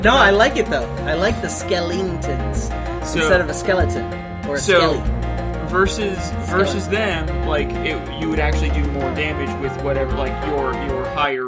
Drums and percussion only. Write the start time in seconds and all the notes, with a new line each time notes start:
0.03 cowbell, high conga, low timbale
0.19 cowbell, low agogo
0.34 cowbell, high conga, low agogo
0.50 cowbell, high conga, low agogo
0.66 cowbell, high conga
0.82 cowbell, high conga, low agogo
0.97 cowbell, high conga, low conga, low agogo
1.13 high conga, low conga
1.29 cowbell, high conga, low timbale, low agogo
1.45 high conga, low agogo
1.60 cowbell, high conga, low agogo
1.76 high conga
1.92 cowbell, high conga, low agogo
2.08 high conga, low agogo
2.23 cowbell, high conga
2.38 high conga, low agogo
2.54 cowbell, high conga, low timbale
2.70 cowbell, low agogo
2.86 cowbell, low agogo
3.02 cowbell, high conga, low agogo
3.17 cowbell, high conga
3.33 cowbell, high conga, low agogo
3.48 cowbell, high conga, low conga, low agogo
3.65 high bongo, high conga
3.80 cowbell, high conga, low agogo
3.96 low bongo, high conga, low agogo
4.11 cowbell, high conga, low agogo
4.28 high conga
4.43 cowbell, high conga, low agogo
4.59 high conga, low agogo
4.75 cowbell, high conga
4.90 high conga, low agogo
5.05 cowbell, high conga, low timbale
5.23 cowbell, low agogo
5.37 cowbell, high conga, low agogo
5.54 cowbell, high conga, low agogo
5.69 cowbell, high conga
5.85 cowbell, high conga, low agogo
6.01 cowbell, high conga, low conga, low agogo
6.16 high conga, low conga
6.32 cowbell, high conga, low agogo
6.48 high conga, low agogo
6.64 cowbell, high conga, low agogo
6.79 high conga
6.95 cowbell, high conga, low agogo
7.11 high conga, low agogo
7.27 cowbell, high conga
7.42 high conga, low agogo
7.58 cowbell, high conga
7.74 cowbell, high conga, low agogo
7.90 cowbell, high conga, low agogo
8.06 cowbell, high conga, low agogo
8.22 cowbell, high bongo, high conga
8.32 high conga
8.37 cowbell, high bongo, low agogo
8.42 low conga
8.53 cowbell, low bongo, high conga, high timbale, low agogo
8.63 low conga
8.69 low conga, low timbale
8.84 cowbell, low bongo, low conga, low agogo
8.94 low conga
9.00 low bongo, low timbale, low agogo
9.05 low conga
9.16 cowbell, high conga, low agogo
9.32 high conga
9.47 cowbell, high conga, low agogo
9.62 high conga, low agogo
9.79 cowbell, high conga
9.95 high conga, low agogo
10.11 cowbell, high conga
10.26 cowbell, high conga, low agogo
10.42 cowbell, high conga, low agogo
10.58 cowbell, high conga, low agogo
10.73 cowbell, high conga
10.89 cowbell, high conga, low agogo
11.05 cowbell, high conga, low conga, low agogo
11.21 high conga, low conga